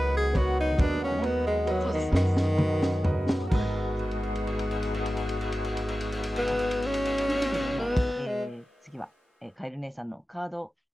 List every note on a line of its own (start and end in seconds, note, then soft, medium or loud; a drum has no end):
0.00 0.74 C#2 medium
0.00 3.48 F#3 medium
0.00 3.48 G#3 medium
0.00 3.36 B3 medium
0.00 3.48 B3 medium
0.00 3.48 D#4 medium
0.00 0.23 F#4 medium
0.00 3.36 G#4 medium
0.00 0.24 A#4 soft
0.00 0.14 B4 medium
0.00 0.24 B4 medium
0.00 0.24 D#5 medium
0.00 3.36 F#5 medium
0.17 0.39 G#4 medium
0.34 0.67 F#4 medium
0.34 0.56 F#4 medium
0.34 0.67 A#4 medium
0.34 0.68 B4 medium
0.34 0.68 C#5 medium
0.34 kick medium
0.34 ride medium
0.61 0.83 D#4 medium
0.77 2.08 D#2 medium
0.77 1.01 D4 medium
0.77 1.11 F#4 medium
0.77 1.12 A#4 medium
0.77 1.12 B4 medium
0.77 1.12 D#5 medium
0.77 kick loud
0.77 ride medium
1.04 1.27 C#4 medium
1.21 1.55 F#4 medium
1.21 1.55 A#4 soft
1.21 1.56 B4 soft
1.21 1.56 D#5 medium
1.21 ride medium
1.25 1.45 B3 medium
1.47 1.72 G#3 medium
1.66 2.00 F#4 medium
1.66 2.01 A#4 medium
1.66 2.01 B4 medium
1.66 2.01 D#5 medium
1.66 ride medium
1.71 1.90 F#3 medium
1.93 2.13 D#3 medium
2.12 3.47 F#2 medium
2.12 2.46 F#4 medium
2.12 2.46 A#4 medium
2.12 2.46 B4 medium
2.12 2.47 D#5 medium
2.12 snare medium
2.16 3.49 D#3 loud
2.37 snare medium
2.57 2.92 F#4 medium
2.57 2.92 A#4 medium
2.57 2.92 B4 medium
2.57 2.93 D#5 medium
2.57 mid tom medium
2.82 snare medium
3.04 3.39 F#4 medium
3.04 3.39 A#4 medium
3.04 3.40 B4 medium
3.04 3.40 D#5 medium
3.04 floor tom medium
3.29 snare medium
3.47 8.11 G#3 medium
3.47 8.11 B3 medium
3.47 8.09 F#4 medium
3.47 8.10 A#4 medium
3.51 8.11 G#1 medium
3.51 8.11 D#4 medium
3.51 8.11 F#4 medium
3.51 8.12 F#4 medium
3.51 8.12 G#4 medium
3.51 8.12 B4 medium
3.51 8.13 D#5 medium
3.51 kick loud
3.51 crash medium
3.99 crash soft
4.11 ride soft
4.23 crash soft
4.35 ride medium
4.47 crash medium
4.59 ride medium
4.71 crash medium
4.83 ride medium
4.94 crash medium
5.06 ride medium
5.17 crash medium
5.29 ride medium
5.41 crash medium
5.52 ride medium
5.64 crash medium
5.77 ride medium
5.88 crash medium
6.01 ride medium
6.12 crash medium
6.24 ride medium
6.36 6.88 B3 loud
6.36 crash medium
6.48 ride medium
6.59 crash medium
6.71 ride medium
6.82 7.79 C#4 medium
6.82 crash medium
6.94 ride medium
7.05 crash medium
7.18 ride medium
7.30 crash medium
7.42 ride medium
7.54 crash medium
7.79 8.28 B3 medium
7.97 kick loud
7.97 crash medium
8.26 8.43 G#3 medium